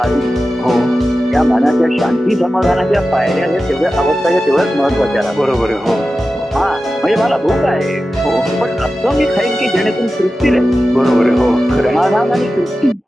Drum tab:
HH |x-x-x-x-x-x-x-x-|x-x-x-x-x-x-x-x-|x-x-x-x-x-x-x-x-|x-x-x-x-x-x-x-x-|
SD |-o--o-------o---|----o-------o---|----o-------o---|----o-------o---|
BD |o-o---o-o-------|o-o---o-o-----o-|--o---o-o-----o-|--o---o-o-------|

HH |x-x-x-x-x-x-x-x-|
SD |----o-------o---|
BD |o-o---o-o-------|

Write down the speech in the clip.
आधी हो. या मनाच्या शांती समाधानाच्या पायऱ्या ह्या तेवढ्या अवस्था ह्या तेवढ्याच महत्त्वाच्या राहतात. बरोबर हो हो. हा म्हणजे मला भूक आहे. हो. पण असं मी खाईन की जेणेकरून तृप्ती राहील. बरोबर आहे हो. समाधान आणि तृप्ती.